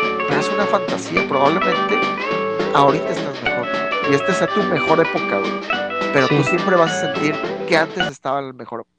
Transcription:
Already playing: shakuhachi A4, pedal steel guitar D5
0.02 upright bass D2, steel-string acoustic guitar D3 F#3 A3 C#4 F#4, brush sweep, kick, snare
0.20 shakuhachi A4, pedal steel guitar C#5
0.29 steel-string acoustic guitar D3 F#3 A3 C#4 F#4, honky-tonk piano A3 C#4 D4 F#4 A4, shakuhachi A4, pedal steel guitar C#5, kick, snare, hi-hat pedal
0.48 snare
0.59 upright bass B1, steel-string acoustic guitar D3 F#3 A3 C#4 F#4, brush sweep, kick, snare
0.88 upright bass A1, steel-string acoustic guitar D3 F#3 A3 C#4 F#4, kick, snare, hi-hat pedal
1.05 snare
1.16 upright bass G1, steel-string acoustic guitar D3 G3 B3 D4 G4, shakuhachi G4, pedal steel guitar D5, brush sweep, kick, snare
1.33 shakuhachi G4, pedal steel guitar D5
1.45 steel-string acoustic guitar D3 G3 B3 D4 G4, kick, snare, hi-hat pedal
1.61 honky-tonk piano G3 B3 D4 G4 B4, shakuhachi B4, pedal steel guitar E5, snare
1.72 upright bass D2, steel-string acoustic guitar D3 G3 B3 D4 G4, shakuhachi G4, pedal steel guitar D5, brush sweep, kick, snare
1.89 honky-tonk piano G3 B3 D4 G4 A4, shakuhachi G4, pedal steel guitar D5
2.02 steel-string acoustic guitar D3 G3 B3 D4 G4, kick, snare, hi-hat pedal
2.18 shakuhachi A4, pedal steel guitar C#5, snare
2.30 upright bass A1, steel-string acoustic guitar E3 G3 C#4 E4 A4, brush sweep, kick, snare
2.58 steel-string acoustic guitar E3 G3 C#4 E4 A4, electric slide guitar G4 B4, kick, snare, hi-hat pedal
2.76 honky-tonk piano A3 C#4 E4 G4 A4, electric slide guitar G4 B4
2.88 upright bass E1, steel-string acoustic guitar E3 G3 C#4 E4 A4, electric slide guitar G4 B4, brush sweep, kick, snare
3.06 electric slide guitar C5 E5
3.16 steel-string acoustic guitar E3 G3 C#4 E4 A4, electric slide guitar C#5, kick, snare, hi-hat pedal
3.33 snare
3.44 upright bass D2, steel-string acoustic guitar D3 F#3 A3 C#4 F#4, honky-tonk piano C#4 D4 F#4 A4, shakuhachi D5, pedal steel guitar F#5, brush sweep, kick, snare
3.63 shakuhachi C#5, pedal steel guitar E5
3.72 steel-string acoustic guitar D3 F#3 A3 C#4 F#4, kick, snare, hi-hat pedal
3.91 shakuhachi B4, pedal steel guitar D5, snare
4.01 upright bass A1, steel-string acoustic guitar D3 F#3 A3 C#4 F#4, shakuhachi A4, pedal steel guitar C#5, brush sweep, kick, snare
4.20 shakuhachi C#5, pedal steel guitar E5
4.30 steel-string acoustic guitar D3 F#3 A3 C#4 F#4, kick, snare, hi-hat pedal
4.48 shakuhachi G4, pedal steel guitar D5, snare
4.58 upright bass G1, steel-string acoustic guitar G3 B3 E4 G4, honky-tonk piano B3 D4 E4 G4, brush sweep, kick, snare
4.76 shakuhachi G4, pedal steel guitar D5
4.87 steel-string acoustic guitar G3 B3 E4 G4, kick, snare, hi-hat pedal
5.04 shakuhachi G4, pedal steel guitar B4, snare
5.15 upright bass D2, steel-string acoustic guitar G3 B3 E4 G4, shakuhachi G4, pedal steel guitar D5, brush sweep, kick, snare
5.44 steel-string acoustic guitar G3 B3 E4 G4, kick, snare, hi-hat pedal
5.61 snare
5.70 upright bass G1, steel-string acoustic guitar G3 D4 E4 B4, shakuhachi C#5 D5, pedal steel guitar E5 F#5, brush sweep, kick, snare
5.90 shakuhachi B4, pedal steel guitar E5
6.01 steel-string acoustic guitar G3 D4 E4 B4, kick, snare, hi-hat pedal
6.18 shakuhachi A4, pedal steel guitar D5, kick
6.29 upright bass E2, steel-string acoustic guitar G3 D4 E4 B4, shakuhachi G4, pedal steel guitar B4, brush sweep, kick, snare
6.46 honky-tonk piano B3 D4 E4 G4, shakuhachi B4, pedal steel guitar E5
6.58 steel-string acoustic guitar G3 D4 E4 B4, shakuhachi G4, pedal steel guitar D5, kick, snare, hi-hat pedal
6.75 snare
6.86 upright bass A1, steel-string acoustic guitar E3 G3 C#4 E4 A4, shakuhachi C#5, pedal steel guitar F#5, brush sweep, kick, snare
7.14 steel-string acoustic guitar E3 G3 C#4 E4 A4, honky-tonk piano G#3 C4 D#4 F#4, shakuhachi A4, pedal steel guitar E5, kick, snare, hi-hat pedal
7.31 honky-tonk piano A3 C#4 E4 G4, snare
7.43 upright bass E1, steel-string acoustic guitar E3 G3 C#4 E4 A4, electric slide guitar G4 B4, brush sweep, kick, snare
7.60 electric slide guitar G4 B4
7.72 steel-string acoustic guitar E3 G3 C#4 E4 A4, electric slide guitar A4, kick, snare, hi-hat pedal
7.89 snare
8.00 upright bass D2, steel-string acoustic guitar D3 F#3 A3 C#4 F#4, shakuhachi D5, pedal steel guitar F#5, brush sweep, kick, snare

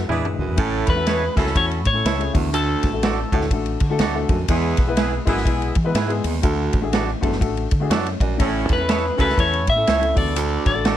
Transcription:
0.08 fingered electric bass E2, upright piano G#3 D4 E4, clean electric guitar E4 G#4 D5, horn section E4 G#4 B4, mid tom
0.25 floor tom
0.39 fingered electric bass D2, baritone saxophone F#2
0.48 fingered electric bass E2
0.56 fingered electric bass A1, baritone saxophone A2, upright piano A3 C#4 E4 A4, horn section C#4 E4 A4, kick, ride
0.86 fingered electric bass E2, clean electric guitar B4, glockenspiel B5, kick, snare, ride
0.95 upright piano A3 C#4 E4 F#4
1.07 clean electric guitar E4 A4 C#5, horn section E4 G#4 B4, snare, ride
1.35 fingered electric bass C#2, baritone saxophone F#2, upright piano A3 C#4 E4 A4, horn section C#4 E4 A4, kick, ride
1.46 snare
1.55 fingered electric bass E2, upright piano A3 C#4 E4 F#4, clean electric guitar C#5, glockenspiel C#6, kick, ride
1.71 ride
1.85 fingered electric bass A2, clean electric guitar C#5, glockenspiel C#6, kick, ride
1.93 upright piano A3 C#4 E4 A4
2.05 fingered electric bass C#2, clean electric guitar E4 A4 C#5, snare, ride
2.19 upright piano A3 C#4 E4 G#4, ride
2.33 fingered electric bass D2, baritone saxophone E2, upright piano A3 D4 F#4 A4, kick, open hi-hat, ride
2.53 baritone saxophone D2, clean electric guitar A4, glockenspiel A5, hi-hat pedal, ride
2.83 fingered electric bass A1, kick, snare, ride
2.92 upright piano A3 D4 F#4 A4
3.03 clean electric guitar F#4 A4 D5, snare, ride
3.32 fingered electric bass D2, baritone saxophone A2, upright piano A3 D4 F#4 A4, kick, ride
3.41 snare
3.51 fingered electric bass A1, upright piano A3 D4 F#4 A4, kick, ride
3.66 ride
3.80 fingered electric bass D3, kick, ride
3.90 upright piano A3 D4 F#4 A4
3.99 fingered electric bass D2, clean electric guitar F#4 A4, snare, ride
4.03 clean electric guitar D5
4.14 upright piano A3 D4 F#4 A4
4.29 fingered electric bass F2, baritone saxophone F#2, kick, ride
4.48 baritone saxophone E2, fingered electric bass E2, upright piano G#3 B3 E4 G#4, horn section B3 E4 G#4, kick, ride
4.77 fingered electric bass B1, kick, snare, ride
4.87 upright piano G#3 B3 E4 B4
4.97 clean electric guitar E4 G#4 B4, horn section E4 G#4 B4, snare, ride
5.25 fingered electric bass G#1, baritone saxophone F#2, upright piano G#3 B3 E4 G#4, horn section B3 E4 G#4, kick, ride
5.37 snare
5.45 fingered electric bass B1, upright piano G#3 B3 E4 G#4, kick, ride
5.62 ride
5.75 fingered electric bass E3, kick, ride
5.84 upright piano G#3 B3 E4 B4
5.94 fingered electric bass G#2, clean electric guitar E4 G#4 B4, snare, ride
6.08 upright piano G#3 B3 E4 G#4, ride
6.24 fingered electric bass D#2, baritone saxophone E2, open hi-hat, ride
6.42 baritone saxophone D2, fingered electric bass D2, upright piano A3 D4 F#4 A4, kick, hi-hat pedal, ride
6.73 fingered electric bass A1, kick, ride
6.81 upright piano A3 D4 F#4 G#4
6.93 clean electric guitar F#4 A4 D5, snare, ride
7.21 fingered electric bass F#1, baritone saxophone E2, upright piano A3 D4 F#4 A4, kick, ride
7.32 snare
7.39 fingered electric bass A1, upright piano A3 D4 F#4 A4, kick, ride
7.57 ride
7.71 fingered electric bass D3, kick, ride
7.80 upright piano A3 D4 F#4 G#4
7.89 fingered electric bass F#2, upright piano E4 C#5, clean electric guitar F#4 A4 D5, snare, ride
8.06 ride
8.20 fingered electric bass A#1, baritone saxophone F#2, upright piano F#4 D5, kick, ride
8.37 fingered electric bass A1, baritone saxophone A2, upright piano A3 C#4 E4 A4, horn section C#4 E4 A4, kick, ride
8.69 fingered electric bass E2, clean electric guitar B4, kick, snare, ride
8.73 upright piano A3, glockenspiel B5
8.78 upright piano C#4 E4 B4
8.89 clean electric guitar E4 A4 C#5, horn section E4 G#4 B4, snare, ride
9.16 fingered electric bass C#2, baritone saxophone F#2, upright piano A3 C#4 E4 A4, horn section C#4 E4 A4, kick, ride
9.21 clean electric guitar B4, glockenspiel B5
9.29 snare
9.36 fingered electric bass E2, upright piano A3 C#4 E4 B4, kick, ride
9.40 clean electric guitar C#5, glockenspiel C#6
9.53 ride
9.67 fingered electric bass A2, clean electric guitar E5, kick, ride
9.72 upright piano A3, glockenspiel E6
9.76 upright piano C#4 E4 A4
9.87 fingered electric bass C#2, clean electric guitar E4 A4 C#5, snare, ride
10.00 upright piano A3 C#4 E4 A4, ride
10.14 fingered electric bass D2, baritone saxophone E2, upright piano A3 D4 F#4 A4, clean electric guitar D5, kick, open hi-hat, ride
10.20 glockenspiel D6
10.36 baritone saxophone D2, hi-hat pedal, ride
10.66 fingered electric bass A1, clean electric guitar D5, glockenspiel D6, kick, snare, ride
10.73 upright piano A3 D4 F#4 A4
10.85 clean electric guitar F#4 A4 D5, snare, ride

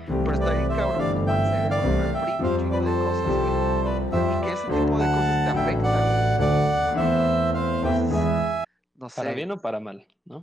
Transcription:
0.07 double bass C2, grand piano C2 C3 E3 A3 C4
0.12 grand piano G4
0.40 bandoneon B4 D5
0.70 bandoneon C5 E5
0.95 double bass G1, grand piano G1 G2 E3 A3 C4 G4, bandoneon F5
1.00 bandoneon D5
1.27 bandoneon E5 G5
1.70 bandoneon D5 F5
1.83 double bass C2, grand piano C2 C3 E3 A3 C4 G4
2.13 bandoneon E5 G5
2.39 double bass F2, grand piano F2 F3 G3 C4 G4
2.43 bandoneon C5 F5
2.71 bandoneon B4 D5
2.85 bandoneon A4 C5
3.25 double bass C2, grand piano C2 C3 F3 G3 C4 G4
3.85 bandoneon B4 D5
4.11 double bass F2, grand piano F2 F3 G3 C4 G4, bandoneon C5 E5
4.42 bandoneon B4 D5
4.67 double bass D2, grand piano D2 D3 F#3 A3 D4 A4, bandoneon C5
4.71 bandoneon A4
4.99 bandoneon F#5 A5
5.52 double bass A1, grand piano A1 A2 F#3 A3 D4, bandoneon G5
5.56 grand piano A4, bandoneon E5
5.83 bandoneon D5 F#5
6.38 double bass D2, grand piano D2 D3 F#3 A3 D4 A4, bandoneon D5 F#5
6.67 double bass D2
6.74 grand piano C#2
6.81 grand piano D2
6.88 grand piano D#2
6.95 double bass E2, grand piano E2 E3 A3 C4 A4, bandoneon C5 E5
7.54 bandoneon C5 F5
7.82 double bass E2, grand piano E2 E3 A3 C4 A4, bandoneon E5 G5
8.10 grand piano E2 E3 G#3 B3 G#4, double bass E2, bandoneon G#5
8.15 bandoneon E5

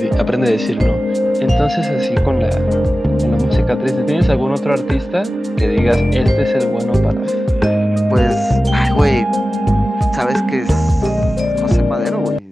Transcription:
Already playing: tine electric piano G#3 C4 G4 A#4, ambient pad G#3 C4 A#4, vibraphone C5
0.11 tine electric piano G#3 C4 D4 D5, kick, cabasa
0.45 ambient pad D4, cabasa
0.66 cabasa
0.77 fingered electric bass A#1, tine electric piano G#3 C4 D4, vibraphone C5, kick, cabasa
0.83 tine electric piano A#4
1.15 cabasa
1.35 cabasa
1.48 fingered electric bass A#1, vibraphone F5, kick, cabasa
1.83 vibraphone C5, cabasa
2.03 cabasa
2.16 fingered electric bass F1, kick, cross-stick, cabasa
2.51 cabasa
2.68 tine electric piano G#3 C4 D4, cabasa
2.74 tine electric piano A#4
2.85 kick, cabasa
3.05 fingered electric bass D2
3.20 cabasa
3.39 cabasa
3.50 fingered electric bass A#1, tine electric piano G#3 C4, kick, cabasa
3.54 tine electric piano D4 A#4
3.88 cabasa
4.08 cabasa
4.21 fingered electric bass A#1, kick, cabasa
4.56 cabasa
4.76 cabasa
4.89 kick, cross-stick, cabasa
5.25 cabasa
5.44 cabasa
5.58 vibraphone A#4, kick, cabasa
5.76 fingered electric bass F1, tine electric piano G#3 C4 D4 A#4
5.92 fingered electric bass F1, vibraphone D5, cabasa
6.12 cabasa
6.23 fingered electric bass G#1, tine electric piano G#3 C4 G4, ambient pad A#3 C4, synth arpeggio sound G4, kick, cabasa
6.28 tine electric piano A#4, vibraphone C5
6.60 synth arpeggio sound A#4, cabasa
6.80 cabasa
6.94 fingered electric bass G#1, synth arpeggio sound G4, cabasa
7.28 synth arpeggio sound C5, cabasa
7.48 kick, cabasa
7.62 fingered electric bass G#2, synth arpeggio sound G4, vibraphone D#5, cross-stick, cabasa
7.96 synth arpeggio sound D#5, cabasa
8.14 tine electric piano G#3 C4 G4, kick, cabasa
8.18 tine electric piano A#4, vibraphone F5
8.30 synth arpeggio sound G4, cabasa
8.50 fingered electric bass C2
8.64 synth arpeggio sound A#4, vibraphone G5, cabasa
8.85 cabasa
8.96 fingered electric bass G#1, synth arpeggio sound G3, tine electric piano G#3 C4, kick, cabasa
9.00 tine electric piano G3 A#4, vibraphone G#5
9.33 synth arpeggio sound C5, cabasa
9.53 cabasa
9.67 fingered electric bass G#1, synth arpeggio sound G3, cabasa
10.01 synth arpeggio sound D#5, kick, cabasa
10.21 cabasa
10.35 synth arpeggio sound G3, cross-stick, cabasa
10.69 fingered electric bass D#2, synth arpeggio sound A#4, cabasa
10.89 kick, cabasa
11.02 fingered electric bass A#1, tine electric piano D3 G#3 C4 D#5, synth arpeggio sound G4, vibraphone D#5, cabasa
11.23 kick
11.37 ambient pad D3, synth arpeggio sound C5, vibraphone D5, cabasa
11.58 cabasa
11.69 fingered electric bass A#1, tine electric piano G#3 C4 D4, synth arpeggio sound F4, kick, cabasa
11.74 tine electric piano A#4
12.05 synth arpeggio sound D5, cabasa
12.26 cabasa

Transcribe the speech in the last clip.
aprende a decir no. Entonces, así con la, con la música triste, ¿tienes algún otro artista que digas, este es el bueno para... Pues, ay, güey. ¿Sabes que es José Madero, güey?